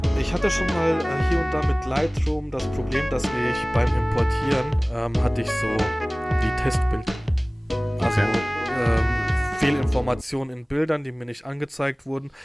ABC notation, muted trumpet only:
X:1
M:4/4
L:1/16
Q:"Swing 16ths" 1/4=94
K:F#dor
V:1 name="Muted trumpet"
z2 c2 A G F6 z4 | z2 c2 A4 A6 z2 | z2 c2 A G F6 z4 | z2 G4 F8 z2 |]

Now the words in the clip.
ich hatte schon mal äh, hier und da mit Lightroom das Problem, dass ich beim Importieren ähm, hatte ich so wie Testbild. Also okay. ähm, Fehlinformationen in Bildern, die mir nicht angezeigt wurden.